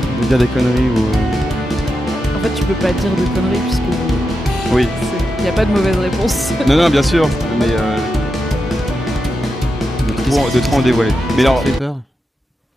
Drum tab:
CC |----------------|----------------|----------------|x---------------|
RD |x---x---x---x---|x---x---x---x---|x---x---x-------|----x---x---x---|
SD |--o---o---o---o-|--o---o---o---o-|--o---o---o-o-o-|--o---o---o---o-|
BD |o--oo---o---o--o|o--oo---o---o--o|o--oo---o---o---|o--oo---o---o--o|

CC |----------------|----------------|----------------|x---------------|
RD |x---x---x---x---|x---x---x---x---|x---x---x---x---|----x---x---x---|
SD |--o---o---o---o-|--o---o---o---o-|--o---o---o---o-|--o---o---o---o-|
BD |o--oo---o---o--o|o--oo---o---o--o|o--oo---o---o--o|o--oo---o---o--o|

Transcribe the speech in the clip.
de dire des conneries ou. euh, En fait, tu peux pas dire de conneries puisque Oui. il n'y a pas de mauvaise réponse. Non, non, bien sûr, mais euh, de. De trop, qui- de trop en dévoiler. Qu'est-ce Mais qui alors, te fait peur